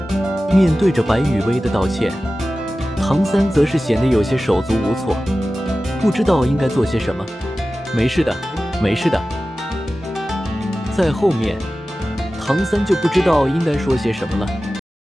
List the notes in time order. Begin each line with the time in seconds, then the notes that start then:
0.09 G2 F3 G3 B3 D4 E4 G4 B4 F5, kick, cross-stick, closed hi-hat
0.24 G4 B4 F5, closed hi-hat
0.37 muted cavaquinho stroke, closed hi-hat
0.48 F3 G3 B3 E4 B4 F5, kick, cross-stick, closed hi-hat
0.53 G4
0.67 D3 B3 D4 G4 B4 F5, kick, closed hi-hat
0.82 F3 B3 E4, cross-stick, closed hi-hat
0.95 D4 G4 B4 F5, closed hi-hat
1.06 D3 F5, kick, cross-stick, closed hi-hat
1.10 G4 B4
1.24 G2 F3 G3 B3 D4 E4 G4 B4 F5, kick, closed hi-hat
1.39 A3 G4 B4 F5, cross-stick
1.52 F3 B3 E4, muted cavaquinho stroke, closed hi-hat
1.63 G3 F5, kick, cross-stick, closed hi-hat
1.68 G4 B4
1.82 D3 G3, kick, closed hi-hat
1.97 F3 B3 E4 G4 B4 F5
2.10 D4 G4, cross-stick, closed hi-hat
2.14 B4 F5
2.22 E3 B3 D4 B4 F5, kick
2.27 G4
2.39 C3 E4 G4 B4 C5 E5, kick, cross-stick, closed hi-hat
2.56 B4 C5 E5
2.67 E3 B3 D4, muted cavaquinho stroke, closed hi-hat
2.78 C3 E5, kick, cross-stick, closed hi-hat
2.83 B4 C5
2.97 G2 G3 D4 G4 B4 C5 E5, kick, closed hi-hat
3.12 E3 B3 D4, cross-stick
3.25 G4 B4 C5 E5, closed hi-hat
3.36 G3 E5, kick, cross-stick
3.41 B4 C5
3.54 C3 E3 B3 D4 G4 B4 C5, kick, closed hi-hat
3.58 E5
3.69 C4 B4 C5 E5, cross-stick, closed hi-hat
3.82 D4, muted cavaquinho stroke, closed hi-hat
3.93 C3 B4 E5, kick, cross-stick
3.98 C5
4.11 G2 C3 E3 B3 D4, kick, closed hi-hat
4.27 B4 C5 E5, closed hi-hat
4.38 E3 B3 D4 G4 B4 C5 E5, cross-stick, closed hi-hat
4.52 B4 C5 E5, kick
4.68 C3 E3 B3 C4 D4 G4 B4 C5 E5, kick, cross-stick, closed hi-hat
4.83 B4 C5 E5, closed hi-hat
4.97 E3 B3 D4, muted cavaquinho stroke, closed hi-hat
5.09 C3 B4 C5 E5, kick, cross-stick, closed hi-hat
5.26 G2 G3 B3 G4 B4 C5 E5, kick, closed hi-hat
5.42 E3 B3 D4, cross-stick, closed hi-hat
5.54 G4 B4 C5 E5, closed hi-hat
5.66 E3 G3 B3 B4 E5, kick, cross-stick, closed hi-hat
5.70 D4 C5
5.84 C3 E3 B3 C4 D4 G4 B4 C5, kick, closed hi-hat
5.88 E5
5.99 B4 E5, cross-stick
6.04 C5
6.12 B3, muted cavaquinho stroke, closed hi-hat
6.25 E3 B3 D4 B4 C5 E5, kick, cross-stick, closed hi-hat
6.42 G2 A3, kick, closed hi-hat
6.58 E3 B3 D4 B4 C5 E5
6.69 G3 G4 B4 C5 E5, cross-stick, closed hi-hat
6.83 B4 C5 E5, kick
6.99 F3 A3 E4 F4 G4 A4 C5 E5, kick, cross-stick, ride
7.28 F4 A4 C5 E5, cross-stick, ride
7.39 C3 A3 E4 F4 G4 A4, kick, ride
7.43 C5 E5
7.57 C3 F4, kick, ride
7.72 A4 C5 E5, cross-stick
7.85 A3 E4 F4 G4 A4 C5 E5, ride
7.99 A4 C5 E5, kick, cross-stick, ride
8.15 C3 F3 A3 E4 F4 G4 A4 C5 E5, kick, ride
8.30 C5, cross-stick
8.43 F4 A4 C5 E5, ride
8.55 F3 A3 E4 F4 G4 A4 C5, kick, ride
8.59 E5
8.72 C3 F3 F4, kick, cross-stick, ride
8.88 A4 C5 E5
9.00 A3 E4 F4 G4 A4 C5 E5, cross-stick, ride
9.12 F3 C5 E5, kick, ride
9.16 A4
9.29 E3 A#3 D4 G4 A#4 E5 G5, kick, cross-stick, ride
9.57 D4 A#4 E5 G5, cross-stick, ride
9.69 A#3 D4 G4 A#4 E5 G5, kick, ride
9.87 E3, kick, ride
10.02 A#3 D4 G4 A#4 E5 G5, cross-stick
10.14 D4 G4 A#4 E5 G5, ride
10.27 G3 C#4 E4 A4 A#4 E5 G5, kick, cross-stick, ride
10.43 A2 G4 A4 C#5 E5, kick, ride
10.61 G3 C#4 E4, cross-stick
10.73 G4 A4 C#5 E5, ride
10.84 A2 G4 A4 C#5 E5, kick, ride
11.02 A2 E3 G3 C#4 E4, kick, cross-stick, ride
11.17 A4 C#5 E5
11.29 G4 A4 C#5 E5, cross-stick, ride
11.42 A2 F3 C4 E4 A4 C#5 E5, kick, ride
11.60 D3 D4 A4 C5 F5, kick, cross-stick, ride
11.88 D4 A4 C5 F5, cross-stick, ride
11.99 A2 F3 C4 D4 E4 A4 C5 F5, kick, ride
12.18 A2 F4, kick, ride
12.32 F3 C4 E4 A4 C5 F5, cross-stick
12.44 D4 A4 C5 F5, ride
12.58 A4 C5 F5, kick, cross-stick, ride
12.75 A2 D3 D4 A4 C5 F5, kick, ride
12.90 F3 C4 E4 C5, cross-stick
13.02 D4 A4 C5 F5, ride
13.14 D3 D4 A4 C5 F5, kick, ride
13.20 G4
13.33 A2 D3 F3 C4 E4, kick, cross-stick, ride
13.46 A4 C5 F5
13.59 D4 A4 C5 F5, cross-stick, ride
13.72 D3 G3 C4 D#4 C5 F5, kick, ride
13.76 A4
13.89 A2 G4 C5 D#5 A5, kick, cross-stick, ride
14.17 G4 C5 D#5 A5, cross-stick, ride
14.29 D#3 G3 C4 D#4 G4 C5 D#5 A5, kick, ride
14.47 A2 F4, kick, ride
14.62 G3 C4 D#4 C5 D#5 A5, cross-stick
14.75 G4 C5, ride